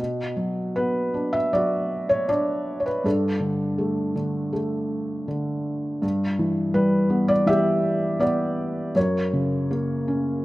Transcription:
0, 0, Header, 1, 2, 480
1, 0, Start_track
1, 0, Key_signature, 2, "minor"
1, 0, Tempo, 763359
1, 1918, Time_signature, 4, 2, 24, 8
1, 2393, Tempo, 742574
1, 3833, Tempo, 726392
1, 5273, Tempo, 754717
1, 6693, End_track
2, 0, Start_track
2, 0, Title_t, "Felt piano"
2, 0, Program_c, 0, 0
2, 0, Control_c, 0, 64, 127
2, 0, Note_on_c, 0, 47, 47
2, 2, Control_c, 0, 64, 0
2, 119, Control_c, 0, 64, 127
2, 230, Note_on_c, 0, 54, 39
2, 477, Note_on_c, 0, 71, 65
2, 487, Note_on_c, 0, 59, 45
2, 717, Note_on_c, 0, 62, 40
2, 834, Note_on_c, 0, 76, 72
2, 852, Note_off_c, 0, 71, 0
2, 951, Note_off_c, 0, 76, 0
2, 952, Note_off_c, 0, 54, 0
2, 962, Note_on_c, 0, 54, 40
2, 962, Note_on_c, 0, 74, 70
2, 976, Note_on_c, 0, 66, 53
2, 1296, Note_off_c, 0, 74, 0
2, 1316, Note_on_c, 0, 73, 67
2, 1418, Note_off_c, 0, 59, 0
2, 1426, Note_off_c, 0, 62, 0
2, 1436, Note_on_c, 0, 62, 44
2, 1440, Note_on_c, 0, 74, 68
2, 1442, Note_off_c, 0, 73, 0
2, 1760, Note_on_c, 0, 73, 47
2, 1778, Note_off_c, 0, 74, 0
2, 1794, Note_off_c, 0, 73, 0
2, 1798, Note_on_c, 0, 71, 59
2, 1890, Note_off_c, 0, 47, 0
2, 1891, Note_off_c, 0, 54, 0
2, 1899, Note_off_c, 0, 66, 0
2, 1901, Note_off_c, 0, 62, 0
2, 1912, Note_on_c, 0, 43, 51
2, 1921, Note_off_c, 0, 71, 0
2, 1921, Note_on_c, 0, 69, 57
2, 1927, Control_c, 0, 64, 0
2, 1927, Note_on_c, 0, 62, 43
2, 2051, Control_c, 0, 64, 127
2, 2139, Note_on_c, 0, 50, 40
2, 2379, Note_on_c, 0, 57, 45
2, 2607, Note_off_c, 0, 69, 0
2, 2609, Note_off_c, 0, 50, 0
2, 2619, Note_on_c, 0, 50, 40
2, 2847, Note_off_c, 0, 62, 0
2, 2850, Note_off_c, 0, 57, 0
2, 2859, Note_on_c, 0, 57, 45
2, 3336, Note_off_c, 0, 50, 0
2, 3346, Note_on_c, 0, 50, 42
2, 3802, Note_off_c, 0, 57, 0
2, 3803, Note_off_c, 0, 43, 0
2, 3815, Note_off_c, 0, 50, 0
2, 3824, Note_on_c, 0, 43, 52
2, 3840, Control_c, 0, 64, 0
2, 3956, Control_c, 0, 64, 127
2, 4069, Note_on_c, 0, 52, 44
2, 4301, Note_on_c, 0, 71, 70
2, 4302, Note_on_c, 0, 55, 48
2, 4537, Note_on_c, 0, 59, 44
2, 4659, Note_on_c, 0, 74, 77
2, 4671, Note_off_c, 0, 71, 0
2, 4768, Note_off_c, 0, 52, 0
2, 4778, Note_on_c, 0, 52, 44
2, 4784, Note_on_c, 0, 76, 83
2, 4785, Note_off_c, 0, 74, 0
2, 4797, Note_on_c, 0, 67, 61
2, 5241, Note_off_c, 0, 55, 0
2, 5251, Note_off_c, 0, 59, 0
2, 5261, Note_on_c, 0, 59, 45
2, 5267, Note_on_c, 0, 74, 70
2, 5285, Note_off_c, 0, 76, 0
2, 5719, Note_off_c, 0, 43, 0
2, 5720, Note_off_c, 0, 52, 0
2, 5721, Note_off_c, 0, 74, 0
2, 5729, Note_off_c, 0, 59, 0
2, 5729, Note_off_c, 0, 67, 0
2, 5744, Note_on_c, 0, 42, 53
2, 5749, Note_on_c, 0, 73, 60
2, 5755, Note_on_c, 0, 70, 44
2, 5757, Control_c, 0, 64, 0
2, 5870, Control_c, 0, 64, 127
2, 5986, Note_on_c, 0, 49, 40
2, 6202, Note_off_c, 0, 73, 0
2, 6223, Note_on_c, 0, 58, 44
2, 6459, Note_on_c, 0, 61, 38
2, 6690, Note_off_c, 0, 70, 0
2, 6693, Note_off_c, 0, 42, 0
2, 6693, Note_off_c, 0, 49, 0
2, 6693, Note_off_c, 0, 58, 0
2, 6693, Note_off_c, 0, 61, 0
2, 6693, End_track
0, 0, End_of_file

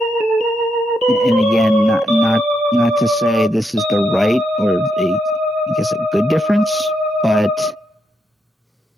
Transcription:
0, 0, Header, 1, 2, 480
1, 0, Start_track
1, 0, Tempo, 609756
1, 781, Time_signature, 4, 2, 24, 8
1, 1278, Tempo, 687285
1, 2238, Tempo, 762389
1, 2718, Tempo, 793651
1, 5661, End_track
2, 0, Start_track
2, 0, Title_t, "Tonewheel organ"
2, 0, Program_c, 0, 16
2, 0, Note_on_c, 0, 70, 87
2, 161, Note_on_c, 0, 69, 76
2, 166, Note_off_c, 0, 70, 0
2, 315, Note_off_c, 0, 69, 0
2, 321, Note_on_c, 0, 70, 80
2, 757, Note_off_c, 0, 70, 0
2, 798, Note_on_c, 0, 71, 99
2, 1037, Note_on_c, 0, 72, 69
2, 1042, Note_off_c, 0, 71, 0
2, 1115, Note_off_c, 0, 72, 0
2, 1123, Note_on_c, 0, 73, 89
2, 1563, Note_off_c, 0, 73, 0
2, 1597, Note_on_c, 0, 74, 100
2, 2534, Note_off_c, 0, 74, 0
2, 2725, Note_on_c, 0, 75, 76
2, 5102, Note_off_c, 0, 75, 0
2, 5661, End_track
0, 0, End_of_file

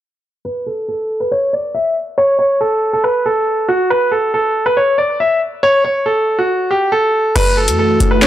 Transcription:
0, 0, Header, 1, 5, 480
1, 0, Start_track
1, 0, Tempo, 431655
1, 500, Time_signature, 4, 2, 24, 8
1, 9192, End_track
2, 0, Start_track
2, 0, Title_t, "Grand piano"
2, 0, Program_c, 0, 0
2, 500, Note_on_c, 0, 71, 102
2, 712, Note_off_c, 0, 71, 0
2, 739, Note_on_c, 0, 69, 76
2, 952, Note_off_c, 0, 69, 0
2, 984, Note_on_c, 0, 69, 77
2, 1320, Note_off_c, 0, 69, 0
2, 1338, Note_on_c, 0, 71, 76
2, 1445, Note_off_c, 0, 71, 0
2, 1463, Note_on_c, 0, 73, 93
2, 1674, Note_off_c, 0, 73, 0
2, 1703, Note_on_c, 0, 74, 72
2, 1914, Note_off_c, 0, 74, 0
2, 1941, Note_on_c, 0, 76, 86
2, 2153, Note_off_c, 0, 76, 0
2, 2420, Note_on_c, 0, 73, 103
2, 2633, Note_off_c, 0, 73, 0
2, 2655, Note_on_c, 0, 73, 85
2, 2870, Note_off_c, 0, 73, 0
2, 2898, Note_on_c, 0, 69, 91
2, 3237, Note_off_c, 0, 69, 0
2, 3262, Note_on_c, 0, 69, 85
2, 3367, Note_off_c, 0, 69, 0
2, 3378, Note_on_c, 0, 71, 87
2, 3591, Note_off_c, 0, 71, 0
2, 3622, Note_on_c, 0, 69, 82
2, 4072, Note_off_c, 0, 69, 0
2, 4098, Note_on_c, 0, 66, 85
2, 4312, Note_off_c, 0, 66, 0
2, 4341, Note_on_c, 0, 71, 88
2, 4553, Note_off_c, 0, 71, 0
2, 4577, Note_on_c, 0, 69, 73
2, 4791, Note_off_c, 0, 69, 0
2, 4825, Note_on_c, 0, 69, 83
2, 5161, Note_off_c, 0, 69, 0
2, 5180, Note_on_c, 0, 71, 80
2, 5286, Note_off_c, 0, 71, 0
2, 5303, Note_on_c, 0, 73, 84
2, 5514, Note_off_c, 0, 73, 0
2, 5538, Note_on_c, 0, 74, 72
2, 5751, Note_off_c, 0, 74, 0
2, 5784, Note_on_c, 0, 76, 78
2, 5995, Note_off_c, 0, 76, 0
2, 6261, Note_on_c, 0, 73, 105
2, 6473, Note_off_c, 0, 73, 0
2, 6500, Note_on_c, 0, 73, 81
2, 6712, Note_off_c, 0, 73, 0
2, 6736, Note_on_c, 0, 69, 75
2, 7077, Note_off_c, 0, 69, 0
2, 7101, Note_on_c, 0, 66, 77
2, 7439, Note_off_c, 0, 66, 0
2, 7457, Note_on_c, 0, 67, 82
2, 7671, Note_off_c, 0, 67, 0
2, 7695, Note_on_c, 0, 69, 85
2, 8149, Note_off_c, 0, 69, 0
2, 8179, Note_on_c, 0, 71, 108
2, 8392, Note_off_c, 0, 71, 0
2, 8418, Note_on_c, 0, 69, 82
2, 8632, Note_off_c, 0, 69, 0
2, 8664, Note_on_c, 0, 69, 82
2, 9001, Note_off_c, 0, 69, 0
2, 9017, Note_on_c, 0, 71, 81
2, 9125, Note_off_c, 0, 71, 0
2, 9143, Note_on_c, 0, 73, 97
2, 9192, Note_off_c, 0, 73, 0
2, 9192, End_track
3, 0, Start_track
3, 0, Title_t, "Ambient pad"
3, 0, Program_c, 1, 92
3, 8179, Note_on_c, 1, 52, 84
3, 8179, Note_on_c, 1, 66, 93
3, 8180, Note_on_c, 1, 57, 78
3, 9192, Note_off_c, 1, 52, 0
3, 9192, Note_off_c, 1, 57, 0
3, 9192, Note_off_c, 1, 66, 0
3, 9192, End_track
4, 0, Start_track
4, 0, Title_t, "808-style bass"
4, 0, Program_c, 2, 38
4, 8180, Note_on_c, 2, 30, 108
4, 8539, Note_on_c, 2, 42, 100
4, 8556, Note_off_c, 2, 30, 0
4, 8882, Note_off_c, 2, 42, 0
4, 8899, Note_on_c, 2, 30, 104
4, 9192, Note_off_c, 2, 30, 0
4, 9192, End_track
5, 0, Start_track
5, 0, Title_t, "Drums"
5, 8180, Note_on_c, 9, 42, 71
5, 8180, Note_on_c, 9, 49, 99
5, 8291, Note_off_c, 9, 42, 0
5, 8291, Note_off_c, 9, 49, 0
5, 8539, Note_on_c, 9, 42, 98
5, 8650, Note_off_c, 9, 42, 0
5, 8900, Note_on_c, 9, 42, 77
5, 9011, Note_off_c, 9, 42, 0
5, 9140, Note_on_c, 9, 38, 112
5, 9141, Note_on_c, 9, 42, 88
5, 9146, Note_on_c, 9, 39, 92
5, 9192, Note_off_c, 9, 38, 0
5, 9192, Note_off_c, 9, 39, 0
5, 9192, Note_off_c, 9, 42, 0
5, 9192, End_track
0, 0, End_of_file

